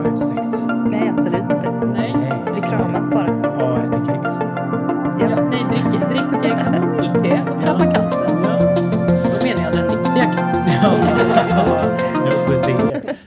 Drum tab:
SH |----------------|----------------|----------------|xxxxxxxxxxxxxxxx|
CG |----------------|----------------|----------------|----o----o----o-|

SH |xxxxxxxxxxxxxxxx|
CG |---o----o----o--|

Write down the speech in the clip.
har ju inte sex. Nej, absolut inte. Nej. Vi kramas bara. Ja, äter kex. Ja. Ja, nej, dricker, dricker kamomillte och Ja. klappar katten. Ja. Och då menar jag den riktiga katten. ja. no pussy here.